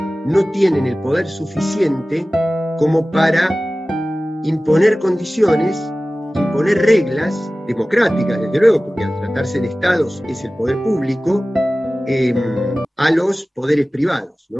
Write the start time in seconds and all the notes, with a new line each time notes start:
Already playing: G3 D#4 A#4
0.33 A4
0.72 G2 G4
1.57 G3 D#4 D#5
2.33 E3 E5
3.13 G3 C4
3.50 F#5
3.89 D#3 G5
4.68 G3 C4
5.48 D3 A3 D4 F#5
6.35 E3 G3 B3 D5
6.77 C5
7.20 D3 G3 B3 B4
8.09 D3 F#3 A3 D5
8.97 G2 A4
9.28 B3
9.40 B4
9.57 G3
9.83 D3
10.13 C3
10.24 A4
10.40 D3
10.68 C3 G4
10.96 E4
11.27 G3
11.55 C4 E5
11.84 B3
12.10 C4
12.36 B2 B4
12.56 C5
12.64 G3
12.76 D5